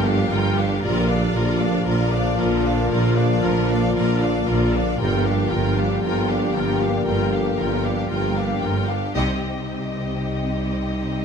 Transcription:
Already playing: G1 G2 D3 F3 A#3 G4
0.05 D4 G4 F5
0.30 G1 G2 F4 A#4 G5
0.57 D4 G4 F5
0.82 A#1 A#2 D3 F3 A#3 F4 A#4 D5
1.09 D4 D5 F5
1.34 A#1 A#2 F4 A#4 D5
1.60 D4 D5 F5
1.86 A#1 A#2 F4 A#4 D5
2.12 D4 D5 F5
2.38 A#1 A#2 F4 A#4 D5
2.65 D4 D5 F5
2.90 A#1 A#2 F4 A#4 D5
3.16 D4 D5 F5
3.42 A#1 A#2 F4 A#4 D5
3.68 D4 D5 F5
3.94 A#1 A#2 F4 A#4 D5
4.21 D4 D5 F5
4.46 A#1 A#2 F4 A#4 D5
4.73 D4 D5 F5
4.98 G1 G2 D3 F3 A#3 F4 G4 A#4 G5
5.24 D4 G4 F5
5.50 G1 G2 F4 A#4 G5
5.76 D4 G4 F5
6.02 G1 G2 F4 A#4 G5
6.29 D4 G4 F5
6.54 G1 G2 F4 A#4 G5
6.81 D4 G4 F5
7.05 G1 G2 F4 A#4 G5
7.33 D4 G4 F5
7.58 G1 G2 F4 A#4 G5
7.85 D4 G4 F5
8.10 G1 G2 F4 A#4 G5
8.36 D4 G4 F5
8.62 G1 G2 F4 A#4 G5
8.89 D4 G4 F5
9.14 C2 C3 G3 C4 D#4 G4 D#5

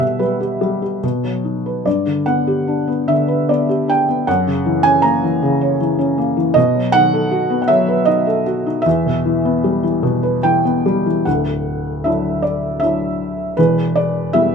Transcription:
Already playing: G3 G4 F#5
0.00 B2 E5
0.19 G3 B4
0.40 G4
0.61 G3
0.82 G4
1.03 B2
1.24 F#3
1.45 D#4
1.66 B4
1.86 G2 D5
2.06 D3
2.26 B3 F#5
2.47 G4
2.68 D4
2.88 B3
3.08 D3 E5
3.28 B4
3.49 B3 D5
3.69 G4
3.88 D4 G5
4.08 B3
4.27 F#2 F#5
4.47 C#3
4.66 E3
4.83 C#4 G#5
5.02 A#3 A#5
5.24 E3
5.42 C#3
5.61 C#5
5.80 E3
5.99 C#4
6.18 A#3
6.37 E3
6.54 B2 D#5
6.75 F#3
6.92 D#3 F#5
7.13 A4
7.31 F#4
7.50 B3
7.62 F#5
7.68 F#3 E5
7.88 B4
8.05 D#4 D#5
8.27 A4
8.46 F#4
8.66 D#4
8.82 E5
8.86 E2
9.06 B2
9.25 E3
9.45 B3
9.64 G3
9.83 E3
10.03 B2
10.23 B4
10.43 E3 G5
10.65 B3
10.86 G3
11.06 E3
11.25 D1 D2 F#5
12.04 F#3 D4 E4 E5
12.42 D5
12.80 F#3 D4 E4 E5
13.57 E1 E2 B4
13.96 D5
14.33 G3 B3 E4 E5

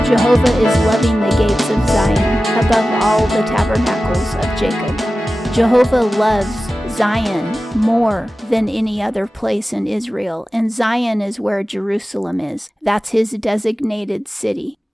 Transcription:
Already playing: D3 A3 B3 D4 E4 A4 B4 C#5 E5
0.18 E2 B3 D4 E4 A4, closed hi-hat, tambourine
0.35 E2, kick, closed hi-hat
0.46 E1, snare, clap, closed hi-hat, tambourine
0.64 B3 D4 E4 A4 B4 E5
0.75 E2, kick, open hi-hat, tambourine
0.92 snare, closed hi-hat
1.03 kick, closed hi-hat, tambourine
1.20 D4 E4 A4 B4 E5
1.31 A1, kick, closed hi-hat, tambourine
1.49 snare, closed hi-hat
1.59 snare, clap, closed hi-hat, tambourine
1.77 B1
1.87 E1 D4 E4 A4 B4 E5, open hi-hat
2.05 F1, closed hi-hat
2.16 F#1 E3 A3 E4 F#4 G#4 E5, kick, closed hi-hat, tambourine
2.44 A3 E4 F#4 G#4, closed hi-hat, tambourine
2.62 E1, kick, closed hi-hat
2.73 A3 F#4 G#4 E5, snare, clap, closed hi-hat, tambourine
2.90 A3 E4 F#4 G#4
3.01 F#1, open hi-hat, tambourine
3.19 F#1, kick, snare, closed hi-hat
3.29 A3 F#4 G#4 E5, closed hi-hat, tambourine
3.48 E1
3.58 E1, kick, closed hi-hat, tambourine
3.75 kick, snare, closed hi-hat
3.86 A3 F#4 G#4 E5, snare, clap, closed hi-hat, tambourine
4.04 F#1
4.14 E1, kick, open hi-hat
4.32 F1, closed hi-hat
4.42 F#1 A3 E4 F#4 G#4 E5, kick, closed hi-hat, tambourine
4.70 A3 E4 F#4 G#4, closed hi-hat, tambourine
4.88 E1, kick, closed hi-hat
4.99 G#3 F#4 G#4 E5, snare, clap, closed hi-hat, tambourine
5.06 A3
5.16 A3 E4 F#4 G#4
5.27 F#1, kick, open hi-hat, tambourine
5.45 F#1, snare, closed hi-hat
5.55 A3 F#4 G#4 D#5, kick, closed hi-hat, tambourine
5.63 E5
5.74 E1
5.84 E1, kick, closed hi-hat, tambourine
6.02 snare, closed hi-hat
6.12 A3 F#4 G#4 E5, snare, clap, closed hi-hat, tambourine
6.30 F#1
6.40 E1, open hi-hat
6.58 D#1, closed hi-hat
6.69 E1 D3 B3 D4 E4 A4 D5, kick, closed hi-hat, tambourine
6.97 B3 D4 E4 A4, closed hi-hat, tambourine
7.15 E1, kick, closed hi-hat
7.26 B3 E4 A4 D5, snare, clap, closed hi-hat, tambourine
7.43 B3 D4 E4 A4
7.54 F#1, open hi-hat, tambourine
7.72 F#1, kick, snare, closed hi-hat
7.82 B3 E4 A4 D5, closed hi-hat, tambourine
8.00 E1
8.11 E1, kick, closed hi-hat, tambourine
8.28 kick, snare, closed hi-hat
8.39 B3 E4 A4 D5, snare, clap, closed hi-hat, tambourine
8.57 F#1
8.67 E1, kick, open hi-hat
8.85 D#1, closed hi-hat
8.95 E1 B3 D4 E4 A4 D5, kick, closed hi-hat
9.24 B3 D4 E4 A4, closed hi-hat
9.41 E1, kick, closed hi-hat
9.52 B3 E4 A4 D5, snare, clap, closed hi-hat
9.70 B3 D4 E4 A4
9.80 F#1, kick, open hi-hat
9.98 F#1, snare, closed hi-hat
10.08 B3 E4 A4 D5, closed hi-hat
10.26 E1
10.37 E1, closed hi-hat
10.55 snare, closed hi-hat
10.65 B3 E4 A4 D5, snare, clap, closed hi-hat
10.83 F#1
10.94 E1, open hi-hat
11.11 D#1, closed hi-hat

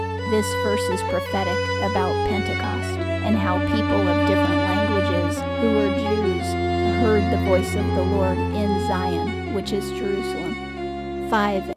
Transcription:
Already playing: F#2 A4 A5
0.18 B4 B5
0.91 A4 A5
1.08 C#5 C#6
1.26 F#2 B4 B5
1.95 G#4 G#5
2.29 F#4 F#5
2.63 G#5
2.74 F#5
2.82 E5
2.90 F#5
2.98 E4 E5
3.32 D4 D5
5.37 F2 C#4 C#5
6.05 G#4 G#5
6.22 F#4 F#5
6.39 F4 F5
7.45 F#4 F#5
7.80 G#4 G#5
8.15 A4 A5
8.52 G#4 G#5
9.26 F#4 F#5
9.45 F4 F5
9.64 C#2 F#4 F#5
10.76 F4 F5

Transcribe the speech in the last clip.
This verse is prophetic about Pentecost and how people of different languages who were Jews heard the voice of the Lord in Zion, which is Jerusalem. 5.